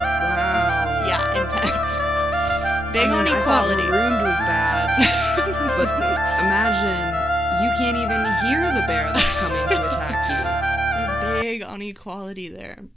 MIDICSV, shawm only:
0, 0, Header, 1, 2, 480
1, 0, Start_track
1, 0, Key_signature, -1, "minor"
1, 0, Tempo, 320342
1, 820, Time_signature, 6, 3, 24, 8
1, 8976, Tempo, 316957
1, 17199, End_track
2, 0, Start_track
2, 0, Title_t, "Shawm"
2, 0, Program_c, 0, 111
2, 69, Note_on_c, 0, 79, 97
2, 297, Note_off_c, 0, 79, 0
2, 306, Note_on_c, 0, 79, 90
2, 537, Note_off_c, 0, 79, 0
2, 546, Note_on_c, 0, 77, 83
2, 785, Note_off_c, 0, 77, 0
2, 806, Note_on_c, 0, 77, 98
2, 1039, Note_on_c, 0, 79, 88
2, 1062, Note_off_c, 0, 77, 0
2, 1278, Note_off_c, 0, 79, 0
2, 1287, Note_on_c, 0, 77, 82
2, 1527, Note_on_c, 0, 76, 93
2, 1549, Note_off_c, 0, 77, 0
2, 1767, Note_off_c, 0, 76, 0
2, 1776, Note_on_c, 0, 74, 88
2, 2003, Note_off_c, 0, 74, 0
2, 2026, Note_on_c, 0, 72, 85
2, 2134, Note_off_c, 0, 72, 0
2, 2274, Note_on_c, 0, 74, 95
2, 2505, Note_on_c, 0, 76, 84
2, 2528, Note_off_c, 0, 74, 0
2, 2751, Note_on_c, 0, 74, 80
2, 2774, Note_off_c, 0, 76, 0
2, 2978, Note_off_c, 0, 74, 0
2, 2987, Note_on_c, 0, 74, 88
2, 3491, Note_on_c, 0, 77, 86
2, 3514, Note_off_c, 0, 74, 0
2, 3720, Note_off_c, 0, 77, 0
2, 3742, Note_on_c, 0, 77, 95
2, 3842, Note_off_c, 0, 77, 0
2, 3965, Note_on_c, 0, 79, 86
2, 4180, Note_off_c, 0, 79, 0
2, 4447, Note_on_c, 0, 76, 98
2, 4706, Note_on_c, 0, 74, 87
2, 4729, Note_off_c, 0, 76, 0
2, 4927, Note_off_c, 0, 74, 0
2, 4948, Note_on_c, 0, 72, 84
2, 5176, Note_on_c, 0, 74, 80
2, 5199, Note_off_c, 0, 72, 0
2, 5862, Note_off_c, 0, 74, 0
2, 5871, Note_on_c, 0, 77, 103
2, 6092, Note_off_c, 0, 77, 0
2, 6144, Note_on_c, 0, 76, 95
2, 6374, Note_on_c, 0, 79, 96
2, 6396, Note_off_c, 0, 76, 0
2, 6601, Note_on_c, 0, 81, 99
2, 6624, Note_off_c, 0, 79, 0
2, 7082, Note_on_c, 0, 77, 85
2, 7105, Note_off_c, 0, 81, 0
2, 7300, Note_off_c, 0, 77, 0
2, 7309, Note_on_c, 0, 79, 100
2, 7528, Note_off_c, 0, 79, 0
2, 7568, Note_on_c, 0, 77, 91
2, 7819, Note_on_c, 0, 76, 89
2, 7841, Note_off_c, 0, 77, 0
2, 8039, Note_off_c, 0, 76, 0
2, 8053, Note_on_c, 0, 74, 91
2, 8153, Note_off_c, 0, 74, 0
2, 8305, Note_on_c, 0, 74, 77
2, 8517, Note_on_c, 0, 72, 81
2, 8540, Note_off_c, 0, 74, 0
2, 8765, Note_on_c, 0, 76, 93
2, 8788, Note_off_c, 0, 72, 0
2, 8990, Note_off_c, 0, 76, 0
2, 9002, Note_on_c, 0, 77, 93
2, 9246, Note_on_c, 0, 81, 89
2, 9269, Note_off_c, 0, 77, 0
2, 9461, Note_off_c, 0, 81, 0
2, 9470, Note_on_c, 0, 81, 94
2, 9913, Note_off_c, 0, 81, 0
2, 9972, Note_on_c, 0, 77, 82
2, 10629, Note_off_c, 0, 77, 0
2, 10693, Note_on_c, 0, 76, 83
2, 10937, Note_on_c, 0, 77, 89
2, 10960, Note_off_c, 0, 76, 0
2, 11642, Note_off_c, 0, 77, 0
2, 11666, Note_on_c, 0, 77, 96
2, 11870, Note_off_c, 0, 77, 0
2, 11906, Note_on_c, 0, 76, 76
2, 12110, Note_off_c, 0, 76, 0
2, 12155, Note_on_c, 0, 79, 80
2, 12394, Note_on_c, 0, 81, 90
2, 12417, Note_off_c, 0, 79, 0
2, 12636, Note_on_c, 0, 79, 80
2, 12659, Note_off_c, 0, 81, 0
2, 12851, Note_off_c, 0, 79, 0
2, 12888, Note_on_c, 0, 79, 63
2, 12982, Note_on_c, 0, 77, 88
2, 13005, Note_off_c, 0, 79, 0
2, 13090, Note_on_c, 0, 79, 93
2, 13113, Note_off_c, 0, 77, 0
2, 13318, Note_off_c, 0, 79, 0
2, 13347, Note_on_c, 0, 77, 80
2, 13551, Note_off_c, 0, 77, 0
2, 13586, Note_on_c, 0, 76, 74
2, 13814, Note_on_c, 0, 74, 84
2, 13837, Note_off_c, 0, 76, 0
2, 14039, Note_off_c, 0, 74, 0
2, 14062, Note_on_c, 0, 74, 73
2, 14268, Note_off_c, 0, 74, 0
2, 14295, Note_on_c, 0, 72, 70
2, 14504, Note_off_c, 0, 72, 0
2, 14541, Note_on_c, 0, 77, 87
2, 14747, Note_off_c, 0, 77, 0
2, 14791, Note_on_c, 0, 76, 78
2, 14992, Note_off_c, 0, 76, 0
2, 15246, Note_on_c, 0, 81, 89
2, 15497, Note_on_c, 0, 79, 80
2, 15520, Note_off_c, 0, 81, 0
2, 15719, Note_off_c, 0, 79, 0
2, 15727, Note_on_c, 0, 77, 75
2, 15938, Note_off_c, 0, 77, 0
2, 15986, Note_on_c, 0, 79, 93
2, 16187, Note_off_c, 0, 79, 0
2, 16221, Note_on_c, 0, 79, 88
2, 16448, Note_on_c, 0, 77, 82
2, 16471, Note_off_c, 0, 79, 0
2, 16672, Note_off_c, 0, 77, 0
2, 16684, Note_on_c, 0, 74, 72
2, 17199, Note_off_c, 0, 74, 0
2, 17199, End_track
0, 0, End_of_file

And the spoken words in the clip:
Wow. Yeah, intense. I Big mean, on I thought equality. marooned was bad, but imagine you can't even hear the bear that's coming to attack you. They're big on equality there.